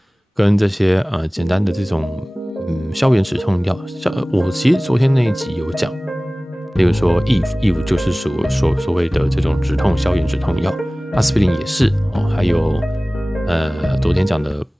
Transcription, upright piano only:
1.69 C5
2.02 D#5
2.56 C5
3.04 D#5
3.37 A#4
4.40 C5
4.74 D#5
5.25 C5
5.40 A#4
5.74 D#5
6.07 C5
7.09 C5
7.43 D#5
7.97 C5
8.44 D#5
8.77 A#4
9.78 C5
10.11 D#5
10.66 C5
10.79 A#4
11.13 D#5
11.47 C5
12.49 C5
12.82 D#5
13.35 C5
13.83 D#5
14.16 A#4

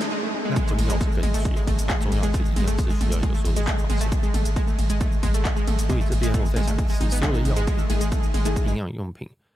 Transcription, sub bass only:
0.79 G#1
0.90 G#1
1.23 G#1
1.34 G#1
1.67 G#1
1.79 G#1
2.12 G#1
2.23 G#1
2.56 G#1
2.68 G#1
3.01 G#1
3.12 G#1
3.45 G#1
3.57 G#1
3.90 G#1
4.01 G#1
4.34 G#1
4.45 G#1
4.79 G#1
4.90 G#1
5.23 G#1
5.34 G#1
5.67 G#1
5.79 G#1
6.12 G#1
6.23 G#1
6.56 G#1
6.68 G#1
7.01 G#1
7.12 G#1
7.45 G#1
7.57 G#1
7.90 G#1
8.01 G#1
8.34 G#1
8.45 G#1

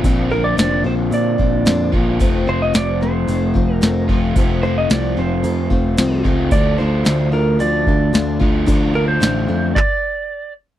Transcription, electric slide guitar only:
0.32 A#4
0.44 D5
0.59 D5
0.86 C5
1.14 D5
2.49 C5
2.62 D#5
2.76 D5
3.02 C5
3.74 A#4
4.63 C5
4.78 D#5
4.92 D5
5.19 C5
6.52 D5
6.78 C5
7.33 A#4
7.60 D5
8.95 A#4
9.08 C5
9.75 D5

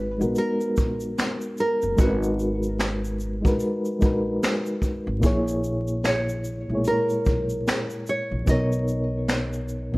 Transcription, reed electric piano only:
Already playing: G#3 D#4 F#4 G#4 B4
0.18 G#3 D#4 F#4
0.23 B3 A#4
1.97 G#3 D#4 F#4
2.01 A#4 B4
3.41 G#3 D#4 F#4
3.46 A#4 B4
3.99 G#3 D#4 F#4
4.04 A#4 B4
5.20 A#2 A#3 E4
5.25 G#4 C#5
6.68 A#2 G#3 E4
6.73 A#3 G#4 C#5
8.45 B2 B3 D#4
8.49 A#4 C#5
9.92 B2 B3

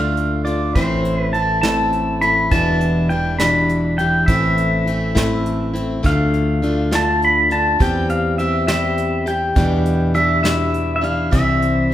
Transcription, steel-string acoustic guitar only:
Already playing: D3 A3 D4 F4
0.45 A3 D4 F4
0.75 A2 E3 A3 C4 E4
1.33 E3 A3 C4 E4
1.63 A2 E3 A3 C4 E4
2.22 A3 C4 E4
2.51 E2 B2 E3 G3 D4 E4
3.10 E3 G3 D4 E4
3.39 E2 B2 E3 G3 D4 E4
3.99 E3 G3 D4 E4
4.28 A2 E3 A3 C4 E4
4.86 E3 A3 C4 E4
5.15 A2 E3 A3 C4 E4
5.74 A3 C4 E4
6.03 D3 A3 D4 F4
6.62 D3 A3 D4 F4
6.91 D3 A3 D4 F4
7.50 A3 D4 F4
7.79 E3 G3 C4 G4
8.38 E3 G3 C4 G4
8.68 E3 G3 C4 G4
9.26 G3 C4 G4
9.55 E2 B2 E3 G3 D4 E4
10.14 E3 G3 D4 E4
10.43 E2 B2 E3 G3 D4 E4
11.01 E3 G3 D4 E4
11.31 C3 E3 G3 C4 E4
11.90 E3

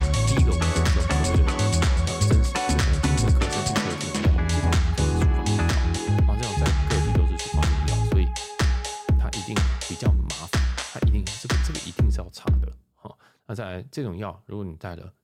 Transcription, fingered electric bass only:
Already playing: D2
0.14 A1
0.38 E2
0.76 E2
1.11 D2
1.24 E1
1.35 D2
1.59 G#2
1.72 E2
1.96 E2
2.07 muted fingered electric bass stroke
2.20 G#2
2.69 D2
3.03 D2
3.17 A1
3.66 muted fingered electric bass stroke
4.25 E2
4.62 E2
4.97 D2
5.11 E1
5.22 D2
5.46 G#2
5.60 E2
5.84 E2
5.95 muted fingered electric bass stroke
6.08 G#2
6.56 D2
6.91 D2
7.05 A1
7.53 D2
7.88 A1

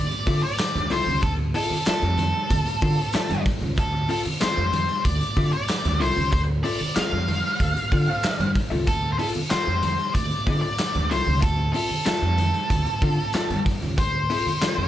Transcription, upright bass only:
0.27 D3
0.75 D2
0.91 C2
1.06 C#2
1.23 D2
1.70 muted upright bass stroke
1.87 muted upright bass stroke
2.02 F2
2.50 D2
2.82 D3
3.14 muted upright bass stroke
3.30 G2
3.61 C#2
3.78 D2
4.26 muted upright bass stroke
4.42 muted upright bass stroke
4.57 F2
5.05 D2
5.37 D3
5.85 D2
6.01 C2
6.17 C#2
6.33 D2
6.81 muted upright bass stroke
6.96 muted upright bass stroke
7.12 F2
7.60 D2
7.92 D3
8.24 muted upright bass stroke
8.39 G2
8.71 C#2
8.87 D2
9.35 muted upright bass stroke
9.51 muted upright bass stroke
9.67 F2
10.15 D2
10.47 D3
10.95 D2
11.11 C2
11.27 C#2
11.43 D2
11.90 muted upright bass stroke
12.07 muted upright bass stroke
12.22 F2
12.70 D2
13.02 D3
13.34 muted upright bass stroke
13.50 G2
13.82 C#2
13.98 D2
14.46 muted upright bass stroke
14.62 muted upright bass stroke
14.77 F2

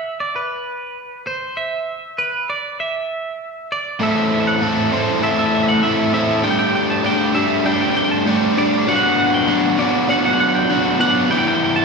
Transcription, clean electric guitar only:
Already playing: E5
0.20 D5
0.36 B4
1.27 C5
1.57 E5
2.18 B4
2.50 D5
2.80 E5
3.72 D5
4.03 E5
4.11 E5
4.17 E5
4.26 E5
4.34 E5
4.41 E5
4.47 F#5
4.63 E5
4.94 C5
5.24 E5
5.31 E5
5.39 E5
5.46 E5
5.55 E5
5.63 E5
5.68 F#5
5.83 E5
6.14 E5
6.44 G5
6.51 G5
6.59 G5
6.67 G5
6.75 G5
6.83 G5
6.90 A5
7.06 G5
7.35 E5
7.66 G5
7.73 G5
7.81 G5
7.90 G5
7.97 G5
8.05 G5
8.11 A5
8.26 G5
8.58 D5
8.89 F#5
8.96 F#5
9.03 F#5
9.12 F#5
9.18 F#5
9.26 F#5
9.34 G5
9.49 F#5
9.79 D5
10.10 F#5
10.17 F#5
10.26 F#5
10.34 F#5
10.40 F#5
10.49 F#5
10.55 G5
10.70 F#5
11.01 F#5
11.31 G5
11.38 G5
11.48 G5
11.55 G5
11.64 G5
11.76 A5

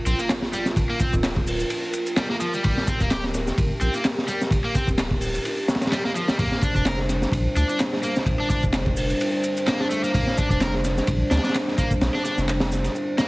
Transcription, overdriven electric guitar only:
0.07 C4
0.19 A#3
0.54 G3
0.90 A#3
1.00 C4
2.18 G3
2.30 A#3
2.41 F3
2.54 G3
2.65 G3
2.88 C4
3.01 A#3
3.11 G4
3.81 C4
3.94 A#3
4.28 G3
4.64 A#3
4.75 C4
5.92 G3
6.05 A#3
6.16 F3
6.29 G3
6.39 A#3
6.63 D4
6.76 D4
6.86 A#4
7.57 D4
7.70 D4
8.03 A#3
8.40 D4
8.50 D4
9.67 A#3
9.80 D4
9.90 A3
10.04 A#3
10.14 A#3
10.38 D4
10.51 D4
10.61 A#4
11.32 D4
11.45 D4
11.78 A#3
12.15 D4
12.25 D4
13.19 A#3

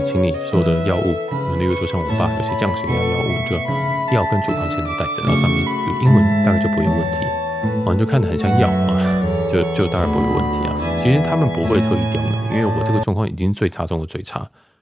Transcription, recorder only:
Already playing: C#5
0.52 B4
0.91 A4
1.31 B4
2.09 C#5
2.88 A4
3.28 E5
5.27 F#4
6.06 E5
6.84 C#5
7.65 B4
8.05 A4
8.43 B4
9.22 A4
10.01 G#4
10.41 F#4
10.82 E5
11.65 C#5
12.52 D5
12.72 D5
12.77 C#5

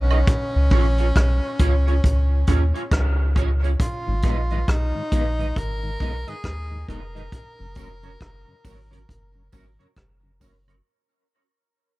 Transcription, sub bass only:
Already playing: B1
0.56 C#2
0.72 A#1
1.17 B1
1.60 C#2
2.05 C#2
2.49 D#2
2.92 C#2
4.08 G#1
4.24 A#1
4.69 B1
5.13 A#1
5.57 G#1
6.01 B1
6.45 D#2
6.89 F1
7.60 F#1
7.77 F1
8.22 F#1
8.66 G#1
9.10 F#1
9.54 G#1
9.97 F#1

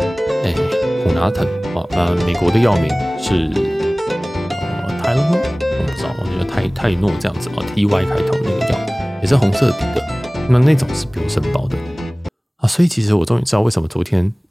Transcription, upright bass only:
0.00 G2
0.14 muted upright bass stroke
0.26 D3
0.54 C3
0.69 muted upright bass stroke
0.81 B2
1.08 A2
1.35 G2
1.63 E2
1.90 D2
2.17 G1
2.44 A1
2.60 muted upright bass stroke
2.71 C2
2.99 D2
3.26 A1
3.53 D2
3.80 E2
3.95 muted upright bass stroke
4.07 F2
4.34 F#2
4.61 G2
4.88 F2
5.16 E2
5.43 D2
5.71 C2
5.98 A#1
6.25 G1
6.52 F1
6.80 G1
7.07 A1
7.34 B1
7.61 D2
7.89 C2
8.16 C3
8.43 A#2
8.71 A2
8.98 G2
9.25 F2
9.52 E2
9.80 D2
10.07 B1
10.22 muted upright bass stroke
10.34 E1
10.62 F1
10.88 G1
11.16 G#1
11.43 C2
11.71 D2
11.98 E2
12.25 A2

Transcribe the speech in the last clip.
哎普拿疼哦，那美国的药名是 呃 Tylenol，我不知道忘记了泰泰诺这样子哦，T Y 开头那个药 也是红色底的。那那种是不用申报的啊，所以其实我终于知道为什么昨天